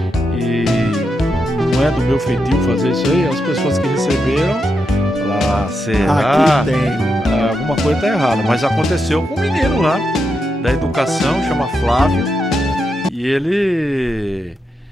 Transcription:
Already playing: A3 E4 G4 C#5
0.14 E2 E3 B3 E4 G4 F#5, kick, closed hi-hat
0.41 E4, closed hi-hat
0.67 B1 C#4 E5, snare, closed hi-hat
0.93 C#4 C#5, snare, closed hi-hat
1.03 A#4 B4
1.19 E3 E4 A4, kick, closed hi-hat
1.34 E2
1.46 G4, closed hi-hat
1.58 E3 G4
1.73 B1 E4, snare, closed hi-hat
1.98 A4 B4, closed hi-hat
2.25 B1 G4 B4, closed hi-hat
2.37 G4
2.51 F#2 F#3 C#4 E4 A4 B4, kick, closed hi-hat
2.77 E4 A4, closed hi-hat
2.90 B4
3.04 C#2 C#4 A4, snare, closed hi-hat
3.30 C#4 C#5, snare, closed hi-hat
3.44 B4
3.57 F#3 E4 C#5, snare, closed hi-hat
3.71 F#2
3.83 F#4 A4, closed hi-hat
3.96 F#3 B4
4.10 C#2 E4 C#5, snare, closed hi-hat
4.36 A4 E5, snare, closed hi-hat
4.62 F#2 G4 F#5, closed hi-hat
4.76 D5
4.88 G2 G3 B3 D4 A4 B4, kick, closed hi-hat
5.15 D4, closed hi-hat
5.41 D2 B3, snare, closed hi-hat
5.68 B3, closed hi-hat
5.94 G3 D4, kick, snare, closed hi-hat
6.07 G2
6.20 E4, closed hi-hat
6.33 G3
6.46 D2 D4, snare, closed hi-hat
6.73 G4 D5, closed hi-hat
6.86 F#5
6.99 G2 F#4 G5, closed hi-hat
7.25 A2 A3 C#4 E4 G4 C#5 E5, kick, closed hi-hat
7.40 C#5
7.52 E4 F#5, closed hi-hat
7.78 E2 C#4 E5, snare, closed hi-hat
7.92 F#5
8.04 C#4, closed hi-hat
8.19 G5
8.30 A2 E4 A5, closed hi-hat
8.44 A2 F#5
8.57 G4 G5, snare, closed hi-hat
8.70 A2
8.83 E2 E4, snare, closed hi-hat
9.10 A4, closed hi-hat
9.36 F#2 G4 G5, closed hi-hat
9.50 A5
9.62 E2 E3 B3 E4 F#4 G4 G5, kick, closed hi-hat
9.76 B5
9.89 E4 A5, closed hi-hat
10.15 B1 C#4 G5, snare, closed hi-hat
10.30 F#5
10.42 C#4, closed hi-hat
10.68 E3 E4, kick, closed hi-hat
10.81 E2
10.94 G4 E5, closed hi-hat
11.08 E3 G5
11.20 B1 E4 F#5, snare, closed hi-hat
11.34 G5
11.47 A4 F#5, closed hi-hat
11.60 A5
11.73 C#2 G4 G5, closed hi-hat
11.87 B5
11.99 F#2 F#3 C#4 E4 A4 A5, kick, closed hi-hat
12.13 G5
12.25 E4 A5, closed hi-hat
12.39 F#5
12.52 C#2 C#4 A5, snare, closed hi-hat
12.78 C#4 G5, closed hi-hat
12.92 A5
13.04 F#3 E4, snare, closed hi-hat

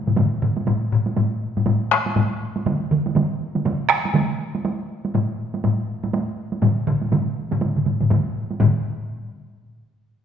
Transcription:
0.07 taiko low-mid, taiko mid, taiko high
0.16 taiko low-mid, taiko mid, taiko high
0.42 taiko low-mid, taiko mid
0.57 taiko high
0.67 taiko low-mid, taiko high
0.92 taiko low-mid
1.06 taiko high
1.16 taiko low-mid, taiko high
1.57 taiko low-mid, taiko high
1.66 taiko low-mid, taiko high
1.91 taiko rim
2.06 taiko high
2.16 taiko low-mid, taiko high
2.56 taiko high
2.66 taiko mid, taiko high
2.91 taiko mid
3.06 taiko high
3.15 taiko mid, taiko high
3.55 taiko mid, taiko high
3.65 taiko mid, taiko high
3.90 taiko rim
4.05 taiko high
4.14 taiko mid, taiko high
4.55 taiko high
4.65 taiko high
5.05 taiko high
5.14 taiko low-mid, taiko high
5.54 taiko high
5.64 taiko low-mid, taiko high
6.03 taiko low-mid, taiko high
6.13 taiko high
6.52 taiko high
6.62 taiko low-mid, taiko mid, taiko high
6.87 taiko low-mid, taiko mid
7.02 taiko high
7.12 taiko low-mid, taiko mid, taiko high
7.51 taiko low-mid, taiko mid, taiko high
7.61 taiko low-mid, taiko mid, taiko high
7.76 taiko low-mid, taiko mid
7.86 taiko low-mid, taiko mid, taiko high
8.00 taiko low-mid, taiko mid, taiko high
8.10 taiko low-mid, taiko mid, taiko high
8.51 taiko high
8.60 taiko low-mid, taiko mid, taiko high

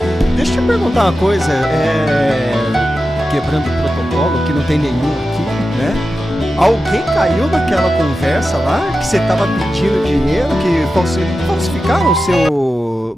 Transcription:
Already playing: E4 A4
0.01 E2 B2 F#3 B3 E4 F#4 B4 E5
0.23 B2 F#3 B3 E4 F#4
0.36 F#3 B3 E4 F#4
0.46 E2 B2 E3 F#3 B3 E4 F#4 B4 E5
0.69 F#3 B3 E4 F#4
0.81 F#3 B3 E4 F#4
0.92 E2 E3 C4 D4 G4 C5 D5 E5
1.02 C4 D4 G4
1.13 E3 C4 D4 G4
1.26 C4 D4 G4
1.37 E3 C4 D4 G4 C5 D5 E5 F#5
1.61 B1 D4 E5
1.72 C4 D4 G4
1.83 A1 A2 E3 A3 C#4 A4 C#5 E5
2.06 E3 A3 C#4 A4 F#5
2.16 A3 C#4 A4
2.28 A1 A2 E3 A3 C#4 A4 C#5 E5
2.49 E3 A3 C#4 A4 C#5
2.71 D2 D3 A3 E4 F#4 D5 E5 F#5
2.83 A3 E4 F#4
2.95 D3 A3 E4 F#4 E5
3.04 A3 E4 F#4
3.16 D3 A3 E4 F#4 C#5
3.20 F#4 D5 E5
3.42 D#2 E4 F#5
3.51 A3 E4 F#4
3.63 E2 B2 E3 B3 E4 F#4 B4 E5
3.86 B2 E3 B3 E4 F#4 C#5
3.98 E3 B3 E4 F#4
4.10 E2 B2 E3 B3 E4 F#4 B4 E5
4.34 E3 B3 E4 F#4
4.56 E2 E3 C4 D4 E4 G4 D5
4.68 C4 D4 G4
4.79 C2 E3 C4 D4 G4
4.92 C4 D4 G4
5.00 B1 E3 C4 D4 E4 G4 D5
5.24 A1 D4
5.37 C4 D4 G4
5.46 A1 A2 E3 A3 C#4 A4 C#5 E5
5.71 E3 A3 C#4 A4
5.82 A3 C#4 A4
5.93 A1 A2 E3 A3 C#4 A4 C#5 E5
6.17 E3 A3 C#4 A4
6.28 A3 C#4 A4
6.38 D2 D3 A3 E4 F#4 D5 E5
6.42 F#4
6.51 A3 E4 F#4
6.61 D3 A3 E4 F#4
6.85 D3 A3 E4 F#4 D5 E5 F#5
7.07 D2 E4 E5
7.19 A3 E4 F#4
7.29 E2 B2 E3 B3 E4 F#4 B4 C#5 E5
7.53 B2 E3 B3 E4 F#4 F#5
7.66 E3 B3 E4 F#4
7.75 E2 B2 E3 B3 E4 F#4 B4 E5
7.99 E3 B3 E4 F#4 C#5
8.21 E2 E3 C4 D4 E4 G4 C5 D5 F#5
8.33 C4 D4 G4
8.43 E3 C4 D4 G4 E5
8.66 E3 C4 D4 E4 G4 C5 C#5 D5
8.89 B1 D4
8.94 F#5
9.01 C4 D4 G4
9.11 A1 A2 E3 A3 C#4 E4 A4 C#5 E5
9.34 E3 A3 C#4 A4
9.38 C#5
9.45 A3 C#4 A4
9.57 C#2 A2 E3 A3 C#4 E4 A4 C#5
9.61 A4
9.81 E3 A3 C#4 A4
9.91 A3 C#4 A4
10.02 D2 D3 F#3 A3 D4 E4 F#4 D5
10.13 A3 D4 E4
10.27 F#3 A3 D4 E4
10.49 D3 F#3 A3 D4 E4 F#4 D5
10.71 D#2 D4
10.83 A3 D4 E4
10.94 E2 E3 F#3 B3 E4 F#4 B4
11.17 E3 F#3 B3 E4 F#4
11.27 F#3 B3 E4 F#4
11.38 E2 E3 F#3 B3 E4 F#4 B4
11.59 F#3 B3 E4 F#4
11.82 E2 D3 E3 G3 D4 E4 G4 C5 C#6
11.87 C5
11.93 G3 G4 C5
12.00 D3 B5
12.05 G3 G4 C5
12.15 G3 G4 C5 C6
12.27 B1 B3 D#4 F#4 C#5
12.32 C#4 D#4 B4 G#5
12.45 B4 D#5

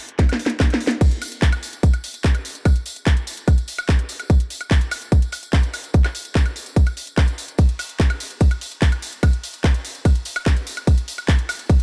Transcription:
0.09 closed hi-hat
0.19 kick, snare, closed hi-hat
0.29 snare, closed hi-hat, high woodblock
0.39 open hi-hat
0.46 snare, closed hi-hat
0.60 kick, snare, clap, closed hi-hat, high woodblock
0.70 snare, closed hi-hat
0.80 open hi-hat
0.87 snare, closed hi-hat
1.01 kick, closed hi-hat, crash, tambourine
1.11 closed hi-hat, tambourine
1.22 open hi-hat, tambourine, high woodblock
1.32 closed hi-hat, tambourine
1.42 kick, clap, closed hi-hat, tambourine
1.52 closed hi-hat, tambourine, high woodblock
1.63 open hi-hat, tambourine
1.73 closed hi-hat, tambourine
1.83 kick, closed hi-hat, tambourine
1.93 closed hi-hat, tambourine, high woodblock
2.04 open hi-hat, tambourine
2.14 closed hi-hat, tambourine
2.23 kick, clap, closed hi-hat, tambourine
2.34 closed hi-hat, tambourine, high woodblock
2.45 open hi-hat, tambourine
2.55 closed hi-hat, tambourine
2.65 kick, closed hi-hat, tambourine, high woodblock
2.75 closed hi-hat, tambourine
2.86 open hi-hat, tambourine
2.96 closed hi-hat, tambourine
3.06 kick, clap, closed hi-hat, tambourine, high woodblock
3.17 closed hi-hat, tambourine
3.27 open hi-hat, tambourine
3.37 closed hi-hat, tambourine
3.48 kick, closed hi-hat, tambourine, high woodblock
3.58 closed hi-hat, tambourine
3.68 open hi-hat, tambourine
3.78 closed hi-hat, tambourine, high woodblock
3.88 kick, clap, closed hi-hat, tambourine
3.98 closed hi-hat, tambourine
4.09 open hi-hat, tambourine
4.20 closed hi-hat, tambourine, high woodblock
4.30 kick, closed hi-hat, tambourine
4.40 closed hi-hat, tambourine
4.50 open hi-hat, tambourine
4.61 closed hi-hat, tambourine, high woodblock
4.71 kick, clap, closed hi-hat, tambourine
4.81 closed hi-hat, tambourine
4.91 open hi-hat, tambourine, high woodblock
5.02 closed hi-hat, tambourine
5.12 kick, closed hi-hat, tambourine
5.22 closed hi-hat, tambourine
5.32 open hi-hat, tambourine, high woodblock
5.43 closed hi-hat, tambourine
5.53 kick, clap, closed hi-hat, tambourine
5.63 closed hi-hat, tambourine
5.73 open hi-hat, tambourine, high woodblock
5.84 closed hi-hat, tambourine
5.94 kick, closed hi-hat, tambourine
6.04 clap, closed hi-hat, tambourine, high woodblock
6.15 open hi-hat, tambourine
6.25 closed hi-hat, tambourine
6.35 kick, clap, closed hi-hat, tambourine
6.46 closed hi-hat, tambourine, high woodblock
6.56 open hi-hat, tambourine
6.66 closed hi-hat, tambourine
6.76 kick, closed hi-hat, tambourine
6.86 closed hi-hat, tambourine, high woodblock
6.97 open hi-hat, tambourine
7.07 closed hi-hat, tambourine
7.17 kick, clap, closed hi-hat, tambourine, high woodblock
7.28 closed hi-hat, tambourine
7.38 open hi-hat, tambourine
7.48 closed hi-hat, tambourine
7.58 kick, closed hi-hat, ride, tambourine
7.69 closed hi-hat, tambourine
7.79 open hi-hat, ride, tambourine, high woodblock
7.89 closed hi-hat, tambourine
8.00 kick, clap, closed hi-hat, ride, tambourine
8.10 closed hi-hat, tambourine, high woodblock
8.20 open hi-hat, ride, tambourine
8.31 closed hi-hat, tambourine
8.40 kick, closed hi-hat, ride, tambourine
8.51 closed hi-hat, tambourine, high woodblock
8.61 open hi-hat, ride, tambourine
8.71 closed hi-hat, tambourine
8.82 kick, clap, closed hi-hat, ride, tambourine
8.92 closed hi-hat, tambourine, high woodblock
9.02 open hi-hat, ride, tambourine
9.12 closed hi-hat, tambourine
9.23 kick, closed hi-hat, ride, tambourine, high woodblock
9.33 closed hi-hat, tambourine
9.44 open hi-hat, ride, tambourine
9.53 closed hi-hat, tambourine
9.64 kick, clap, closed hi-hat, ride, tambourine, high woodblock
9.74 closed hi-hat, tambourine
9.85 open hi-hat, ride, tambourine
9.95 closed hi-hat, tambourine
10.05 kick, closed hi-hat, ride, tambourine, high woodblock
10.15 closed hi-hat, tambourine
10.25 open hi-hat, ride, tambourine
10.36 closed hi-hat, tambourine, high woodblock
10.46 kick, clap, closed hi-hat, ride, tambourine
10.56 closed hi-hat, tambourine
10.67 open hi-hat, ride, tambourine
10.77 closed hi-hat, tambourine, high woodblock
10.87 kick, closed hi-hat, ride, tambourine
10.98 closed hi-hat, tambourine
11.08 open hi-hat, ride, tambourine
11.18 closed hi-hat, tambourine, high woodblock
11.28 kick, clap, closed hi-hat, ride, tambourine
11.38 closed hi-hat, tambourine
11.49 open hi-hat, ride, tambourine, high woodblock
11.59 closed hi-hat, tambourine
11.69 kick, closed hi-hat, ride, tambourine

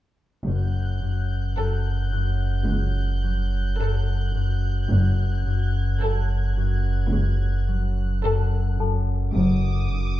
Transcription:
0.46 F#1 F#2 F#6 G6
1.02 F#2
1.57 F#2 A4
2.13 F#2 F#6
2.68 C#2 F#2
3.23 F#3
3.79 F#2 A4
4.35 F#2
4.90 F#1 F#2
5.46 F#2
5.85 G#6
6.02 F#2 A4
6.57 F#2
7.13 C#2 F#2
7.68 F#3
8.24 F#2 A4
8.80 F#2 A4 A5
9.35 F#1 F#2 D6 D#6
9.91 F#2

